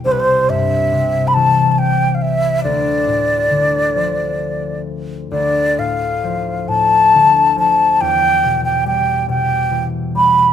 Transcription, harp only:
X:1
M:6/8
L:1/8
Q:3/8=46
K:Ddor
V:1 name="Harp" clef=bass
C,, G,, C, E,3 | D,, A,, D, F,3 | D,, A,, F, A,, D, F, | E,, B,, G, B,, E, G, |]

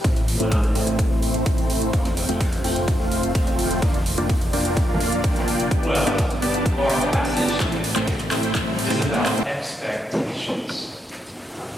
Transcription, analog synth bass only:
X:1
M:4/4
L:1/16
Q:1/4=127
K:Am
V:1 name="Analog synth bass" clef=bass
A,,,3 A,,,3 A,,,3 A,,,3 A,,,4 | F,,,3 F,,,3 F,,,3 F,,,3 F,,,4 | F,,,3 F,,,3 F,,,3 F,,,3 F,,,4 | G,,,3 G,,,3 G,,,3 G,,,3 G,,,4 |
A,,,3 A,,,3 A,,,2 A,,,3 A,,3 A,,2 |]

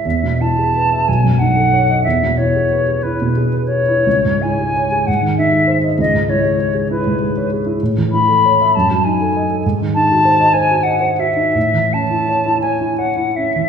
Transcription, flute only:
X:1
M:6/8
L:1/8
Q:3/8=62
K:E
V:1 name="Flute"
e a2 g f2 | e c2 B2 c- | c g2 f e z | d c2 B2 z |
[K:Alyd] z b2 a g2 | z a2 g f e- | e a2 g f e |]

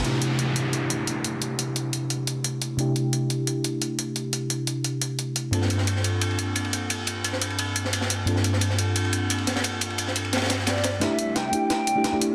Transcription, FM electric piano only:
X:1
M:4/4
L:1/16
Q:1/4=175
K:Gdor
V:1 name="FM electric piano"
[C,A,DEG]16- | [C,A,DEG]16 | [C,A,DEG]16- | [C,A,DEG]16 |
[G,,B,CDFA]16- | [G,,B,CDFA]16 | [G,,B,CDFA]16- | [G,,B,CDFA]16 |
[A,DEG]6 [A,DEG]4- [A,DEG] [A,DEG]2 [A,DEG]3 |]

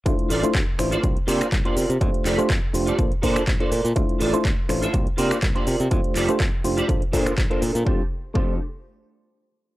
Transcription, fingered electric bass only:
X:1
M:4/4
L:1/16
Q:"Swing 16ths" 1/4=123
K:F
V:1 name="Fingered electric bass" clef=bass
D,, z A,,, z D,, z A,,, z C,, z C, z C,, z C, C, | F,, z F,,, z F,, z F,,, z B,,, z B,, z B,,, z B,, B,, | D,, z A,,, z D,, z A,,, z C,, z C, z C,, z C, C, | F,, z F,,, z F,, z F,,, z B,,, z B,, z B,,, z B,, B,, |
F,, z3 F,,2 z8 z2 |]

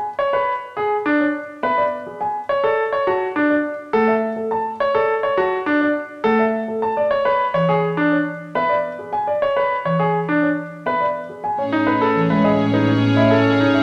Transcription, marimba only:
X:1
M:4/4
L:1/16
Q:1/4=104
K:Emix
V:1 name="Marimba"
z8 z3 B, z4 | z8 z3 A, z4 | z8 z3 A, z4 | z4 E, z6 B, z4 |
z4 E, z6 B, z4 | [K:Alyd] z4 E, G, z4 B, A, z4 |]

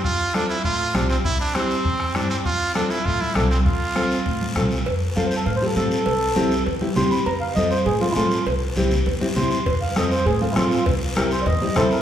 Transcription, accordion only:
X:1
M:4/4
L:1/8
Q:1/4=200
K:F
V:1 name="Accordion"
z8 | z8 | z8 | z8 |
z2 (3f c A (3f c A A2- | A4 z2 c' =b | b f _e c _A F [=EF]2 | z6 c' c' |
c' f _e c _A F [=EF]2 | z2 B c [d_e]2 c B |]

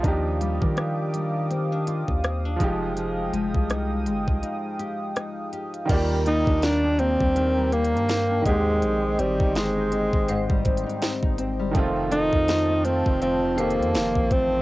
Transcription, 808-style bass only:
X:1
M:4/4
L:1/16
Q:"Swing 16ths" 1/4=82
K:Eb
V:1 name="808-style bass" clef=bass
E,,3 E,8 E,,3 F,,,2- | F,,,2 F,,, C,,3 G,,, C,, z8 | E,,3 E,,4 E,,4 G,,3 E,,2 | B,,,2 A,,, G,,,4 A,,,2 A,,,2 z2 A,,,2 G,,, |
F,,,3 F,,4 F,,,4 F,, F,,, =A,,,3 |]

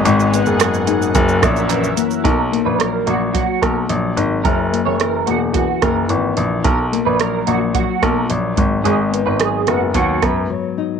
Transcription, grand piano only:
X:1
M:4/4
L:1/16
Q:1/4=109
K:B
V:1 name="Grand piano" clef=bass
G,,,3 F,,,4- F,,, F,,,2 A,,,4 z2 | B,,,3 A,,,3 A,,,3 z B,,,2 A,,,2 G,,,2 | F,,,3 F,,,3 E,,,3 z F,,,2 G,,,2 A,,,2 | B,,,3 A,,,3 A,,,3 z B,,,2 A,,,2 G,,,2 |
G,,,3 G,,,3 F,,,2 D,,2 F,,2 z4 |]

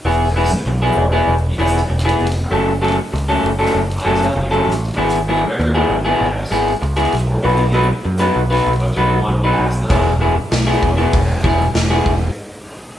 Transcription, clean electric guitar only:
X:1
M:4/4
L:1/16
Q:1/4=98
K:E
V:1 name="Clean electric guitar"
[E,B,EG] z [E,B,EG] z2 [E,B,EG] z [E,B,EG] z2 [E,B,EG] z2 [E,B,EG] z2 | [F,A,CA] z [F,A,CA] z2 [F,A,CA] z [F,A,CA] z2 [F,A,CA] z2 [F,A,CA] z2 | [G,B,EG] z [G,B,EG] z2 [G,B,EG] z [G,B,EG] z2 [G,B,EG] z2 [G,B,EG] z2 | [F,B,DB] z [F,B,DB] z2 [F,B,DB] z [F,B,DB] z2 [F,B,DB] z2 [F,B,DB] z2 |
[G,B,EG] z [G,B,EG] z2 [G,B,EG] z [G,B,EG] z2 [G,B,EG] z2 [G,B,EG] z2 |]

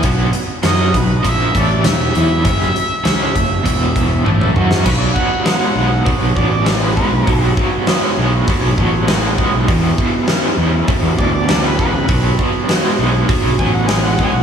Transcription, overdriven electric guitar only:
X:1
M:4/4
L:1/8
Q:1/4=100
K:E
V:1 name="Overdriven electric guitar" clef=bass
[B,,F,B,] z [F,CF] [B,,F,] [^A,,^E,^A,] [=A,,=E,=A,] [E,,B,,] [E,B,E] | [F,,C,F,] z [C,G,C] [F,,C,] [E,,B,,E,]2 [A,,E,A,] [F,CF] | [B,,F,] [B,,F,] [B,,G,] [B,,G,] [B,,F,] [B,,F,] [B,,G,] [B,,G,] | [B,,F,] [B,,F,] [B,,G,] [B,,G,] [B,,F,] [B,,F,] [B,,G,] [B,,G,] |
[E,,B,,] [E,,B,,] [E,,C,] [E,,C,] [E,,B,,] [E,,B,,] [E,,C,] [E,,C,] | [B,,F,] [B,,F,] [B,,G,] [B,,G,] [B,,F,] [B,,F,] [B,,G,] [B,,G,] |]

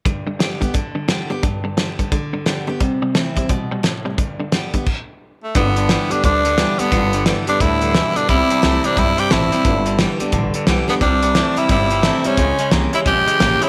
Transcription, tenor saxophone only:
X:1
M:4/4
L:1/8
Q:"Swing" 1/4=176
K:G
V:1 name="Tenor saxophone"
z8 | z8 | z8 | z6 z A, |
B,3 D D3 B,- | B,2 z D E3 D | E3 D E G E2- | E2 z4 z B, |
D3 E E3 ^C- | ^C2 z E G3 E |]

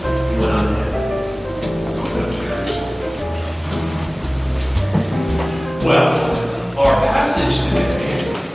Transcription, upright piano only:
X:1
M:4/4
L:1/8
Q:"Swing" 1/4=115
K:C
V:1 name="Upright piano"
[Ec]2 z [Ge] [Gd] [Ec]2 z | B [Fd] [Af] [Ec] [^Gd]3 z | z2 d3 c B _B- | _B z e3 d c B |]
V:2 name="Upright piano"
z [E,G,A,D] z4 [E,G,A,D]2 | [F,A,B,D] z4 z [E,^G,B,E] z | z3 [E,G,B,C]3 [E,G,B,C]2 | z4 z [F,_A,CD]3 |]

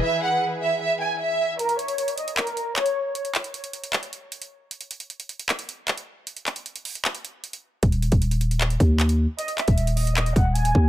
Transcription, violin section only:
X:1
M:4/4
L:1/8
Q:1/4=154
K:Fblyd
V:1 name="Violin section"
=e g z e e ^g e2 | B d2 e B2 d2 | z8 | z8 |
z8 | z8 | e f z e e g a z |]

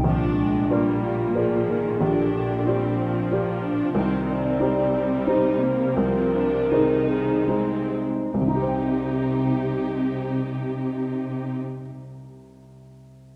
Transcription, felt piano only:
X:1
M:3/4
L:1/8
Q:1/4=84
K:Cm
V:1 name="Felt piano"
B,,,2 [FBd]2 [FBd]2 | B,,,2 [FGd]2 [FGd]2 | C,,2 [EGc]2 [EGc]2 | C,,2 [EAc]2 [EAc]2 |
[C,,C,EGcg]6- | [C,,C,EGcg]6 |]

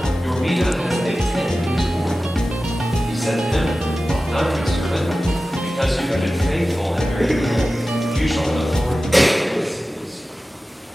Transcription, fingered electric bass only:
X:1
M:4/4
L:1/16
Q:"Swing 16ths" 1/4=104
K:Fm
V:1 name="Fingered electric bass" clef=bass
F,,3 F,6- F, F,,6 | B,,,3 B,,4- B,, E,,2 E,,6 | F,,3 F,6- F, F,,6 | B,,,3 B,,4- B,, E,,2 E,,6 |]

